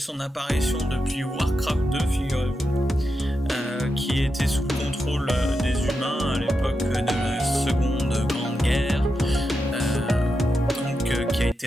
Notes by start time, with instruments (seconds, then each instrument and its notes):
0.50 analog synth bass F#1, analog polysynth A#3 C#4 F#4, kick, closed hi-hat
0.80 analog synth bass F#1, closed hi-hat
1.10 closed hi-hat
1.40 analog synth bass F#1, kick, closed hi-hat
1.70 analog synth bass F#1, kick, closed hi-hat
2.00 analog synth bass F#1, kick, closed hi-hat
2.30 analog synth bass F#1, closed hi-hat
2.60 analog synth bass C#2, analog polysynth G#3 C#4 F4, closed hi-hat
2.90 kick, closed hi-hat
3.20 analog synth bass C#2, closed hi-hat
3.50 snare, closed hi-hat
3.80 analog synth bass C#2, closed hi-hat
4.10 analog synth bass C#2, kick, closed hi-hat
4.40 analog synth bass C#2, kick, closed hi-hat
4.70 analog synth bass C#2, snare, closed hi-hat
5.00 analog synth bass C#2, closed hi-hat
5.28 analog synth bass F#1, synth arpeggio sound F#3, analog synth pad F#3 G#3 A#3, analog polysynth A#3 C#4, grand piano D#5, kick, closed hi-hat, crash
5.45 synth arpeggio sound C#4
5.60 analog synth bass F#1, synth arpeggio sound A#3, kick, closed hi-hat
5.75 synth arpeggio sound G#4, closed hi-hat
5.88 synth arpeggio sound C#4, grand piano C#5, snare, closed hi-hat
6.05 synth arpeggio sound F#5
6.20 analog synth bass F#1, synth arpeggio sound F#3, closed hi-hat
6.35 synth arpeggio sound C#4, closed hi-hat
6.48 analog synth bass F#1, synth arpeggio sound A#3, grand piano C#5, kick, closed hi-hat
6.65 synth arpeggio sound G#4
6.80 analog synth bass F#1, synth arpeggio sound C#4, closed hi-hat
6.95 synth arpeggio sound F#5, closed hi-hat
7.08 analog synth bass F#1, synth arpeggio sound F#3, grand piano F#5, snare, closed hi-hat
7.25 synth arpeggio sound C#4
7.38 analog synth bass C#2, analog synth pad F3 G#3 C#4, analog polysynth G#3 C#4 F4, grand piano F5, open hi-hat
7.55 synth arpeggio sound G#4, closed hi-hat
7.70 synth arpeggio sound F3, kick, closed hi-hat
7.85 synth arpeggio sound C#4
8.00 analog synth bass C#2, synth arpeggio sound G#3, closed hi-hat
8.15 synth arpeggio sound G#4, closed hi-hat
8.30 synth arpeggio sound C#4, snare, closed hi-hat
8.45 synth arpeggio sound F5
8.60 analog synth bass C#2, synth arpeggio sound F3, kick, closed hi-hat
8.75 synth arpeggio sound C#4, closed hi-hat
8.90 analog synth bass C#2, synth arpeggio sound G#3, kick, closed hi-hat
9.05 synth arpeggio sound G#4
9.20 analog synth bass C#2, synth arpeggio sound C#4, kick, closed hi-hat
9.35 synth arpeggio sound F5, closed hi-hat
9.50 analog synth bass C#2, synth arpeggio sound F3, snare, closed hi-hat
9.65 synth arpeggio sound C#4
9.80 analog synth bass C#2, open hi-hat
9.95 synth arpeggio sound G#4, closed hi-hat
10.08 analog synth bass A#1, synth arpeggio sound F3, analog polysynth A#3 C#4 F4, analog synth pad A#3, grand piano D#5, kick, closed hi-hat
10.25 synth arpeggio sound C#4
10.40 analog synth bass A#1, synth arpeggio sound A#3, kick, closed hi-hat
10.55 synth arpeggio sound A#4, closed hi-hat
10.68 synth arpeggio sound C#4, grand piano C#5, snare, closed hi-hat
10.85 synth arpeggio sound F5
11.00 analog synth bass A#1, synth arpeggio sound F3, closed hi-hat
11.15 synth arpeggio sound C#4, closed hi-hat
11.28 analog synth bass A#1, synth arpeggio sound A#3, grand piano C#5, kick, closed hi-hat
11.45 synth arpeggio sound A#4